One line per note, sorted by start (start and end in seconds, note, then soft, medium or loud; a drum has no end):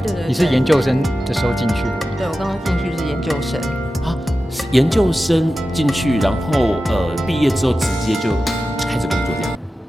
0.00 0.22 G1 medium
0.00 0.68 G2 medium
0.00 2.63 G3 medium
0.00 0.33 D4 medium
0.00 4.88 F4 medium
0.00 0.33 G4 medium
0.00 0.34 A#4 medium
0.00 2.63 A#4 medium
0.00 0.34 F5 medium
0.08 closed hi-hat medium
0.39 0.63 G1 medium
0.39 0.69 D4 medium
0.39 0.69 G4 medium
0.39 0.69 A#4 medium
0.39 0.69 F5 medium
0.39 closed hi-hat medium
0.71 0.96 G1 medium
0.71 1.01 D4 medium
0.71 1.01 G4 medium
0.71 1.01 A#4 medium
0.71 1.02 F5 medium
0.71 cross-stick loud
0.71 closed hi-hat medium
1.04 1.28 G1 medium
1.04 1.33 D4 medium
1.04 1.33 G4 medium
1.04 1.34 A#4 medium
1.04 1.19 D5 medium
1.04 1.34 F5 medium
1.04 kick medium
1.04 closed hi-hat medium
1.20 1.36 E5 medium
1.36 1.60 G1 medium
1.36 1.65 D4 loud
1.36 1.66 G4 loud
1.36 1.66 A#4 medium
1.36 1.66 F5 loud
1.36 kick medium
1.36 closed hi-hat medium
1.68 1.92 G1 medium
1.68 1.98 D4 medium
1.68 1.98 G4 medium
1.68 1.98 A#4 medium
1.68 1.98 F5 medium
1.68 1.84 G5 medium
1.68 kick medium
1.68 closed hi-hat medium
1.85 2.00 A#5 medium
2.01 2.25 G1 loud
2.01 2.21 G5 medium
2.01 cross-stick loud
2.01 closed hi-hat medium
2.18 2.33 D5 medium
2.18 2.33 A#5 medium
2.23 2.43 A5 medium
2.33 2.57 G1 medium
2.33 2.49 A#4 medium
2.33 2.49 G5 medium
2.33 closed hi-hat medium
2.44 2.64 A#5 medium
2.50 2.81 F4 soft
2.50 2.80 D5 medium
2.65 2.89 C2 medium
2.65 3.59 C3 medium
2.65 4.90 C3 medium
2.65 4.90 A#3 medium
2.65 2.95 C4 loud
2.65 2.95 G4 medium
2.65 2.95 A#4 medium
2.65 2.95 F5 loud
2.65 kick medium
2.65 closed hi-hat medium
2.98 3.21 C2 loud
2.98 3.27 C4 medium
2.98 3.27 G4 medium
2.98 3.27 A#4 medium
2.98 3.27 E5 medium
2.98 closed hi-hat medium
3.30 3.54 C2 medium
3.30 3.59 C4 medium
3.30 3.59 G4 medium
3.30 3.60 A#4 medium
3.30 3.60 F5 medium
3.30 cross-stick loud
3.30 closed hi-hat medium
3.62 3.86 C2 medium
3.62 3.91 C4 medium
3.62 3.92 G4 medium
3.62 3.92 A#4 medium
3.62 3.92 F5 medium
3.62 closed hi-hat medium
3.95 4.18 C2 loud
3.95 kick medium
3.95 closed hi-hat medium
4.27 4.51 C2 medium
4.27 4.58 A4 medium
4.27 4.58 F5 medium
4.27 kick medium
4.27 closed hi-hat medium
4.59 4.83 C2 medium
4.59 4.75 A#4 medium
4.59 4.75 G5 medium
4.59 cross-stick loud
4.59 closed hi-hat medium
4.75 4.91 A4 medium
4.75 5.06 F5 medium
4.91 5.38 F1 medium
4.91 7.79 F3 medium
4.91 5.49 C4 medium
4.91 5.50 F4 medium
4.91 5.50 A4 medium
4.91 7.79 A4 medium
4.91 7.79 E5 medium
4.91 5.50 E5 medium
4.91 kick medium
4.91 closed hi-hat medium
5.24 closed hi-hat medium
5.56 5.80 F1 medium
5.56 5.85 C4 medium
5.56 5.85 F4 medium
5.56 5.85 A4 medium
5.56 5.86 E5 medium
5.56 closed hi-hat medium
5.88 6.12 F1 medium
5.88 6.17 C4 medium
5.88 6.18 F4 medium
5.88 6.18 A4 medium
5.88 6.18 E5 medium
5.88 cross-stick loud
5.88 closed hi-hat medium
6.20 6.44 F1 medium
6.20 6.49 C4 medium
6.20 6.50 F4 medium
6.20 6.50 A4 medium
6.20 6.50 E5 medium
6.20 kick medium
6.20 closed hi-hat medium
6.52 6.76 F1 loud
6.52 6.82 C4 loud
6.52 6.82 F4 medium
6.52 6.82 A4 medium
6.52 6.82 E5 loud
6.52 kick medium
6.52 closed hi-hat medium
6.85 7.09 F1 medium
6.85 7.14 C4 medium
6.85 7.14 F4 medium
6.85 7.14 A4 medium
6.85 7.15 E5 medium
6.85 kick medium
6.85 closed hi-hat medium
7.17 7.41 F1 medium
7.17 7.46 C4 medium
7.17 7.47 F4 medium
7.17 7.47 A4 medium
7.17 7.47 E5 medium
7.17 closed hi-hat medium
7.17 high tom medium
7.34 mid tom medium
7.49 7.73 F1 medium
7.49 7.79 C4 medium
7.49 7.79 F4 medium
7.49 7.79 A4 medium
7.49 7.79 E5 medium
7.49 closed hi-hat medium
7.49 mid tom medium
7.66 floor tom medium
7.81 8.05 A#1 loud
7.81 8.75 A#2 medium
7.81 9.55 A3 medium
7.81 9.55 A#3 medium
7.81 8.11 D4 loud
7.81 9.55 D4 medium
7.81 8.11 A4 medium
7.81 8.11 A#4 medium
7.81 8.11 F5 loud
7.81 kick loud
7.81 closed hi-hat medium
7.81 crash medium
7.81 tambourine soft
8.14 8.43 D4 medium
8.14 8.43 A4 medium
8.14 8.43 A#4 medium
8.14 8.44 F5 medium
8.14 closed hi-hat medium
8.14 tambourine medium
8.31 8.42 A#1 loud
8.31 kick medium
8.46 8.70 A#1 medium
8.46 8.75 D4 medium
8.46 8.75 A4 medium
8.46 8.76 A#4 medium
8.46 8.76 F5 medium
8.46 snare loud
8.46 closed hi-hat medium
8.46 tambourine medium
8.78 9.02 A#1 loud
8.78 9.07 D4 medium
8.78 9.08 A4 medium
8.78 9.08 A#4 medium
8.78 9.08 F5 medium
8.78 closed hi-hat medium
8.78 tambourine soft
9.10 9.34 A#1 loud
9.10 9.40 D4 loud
9.10 9.40 A4 loud
9.10 9.40 A#4 loud
9.10 9.40 F5 loud
9.10 kick medium
9.10 closed hi-hat medium
9.10 tambourine soft
9.42 9.55 A#1 loud
9.42 9.55 D4 medium
9.42 9.55 A4 medium
9.42 9.55 A#4 medium
9.42 9.55 F5 loud
9.42 closed hi-hat medium
9.42 tambourine soft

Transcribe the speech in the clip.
对对。你是研究生的时候进去的吗？对，我刚刚进去是研究生。啊，是研究生进去，然后呃，毕业之后直接就开始工作，这样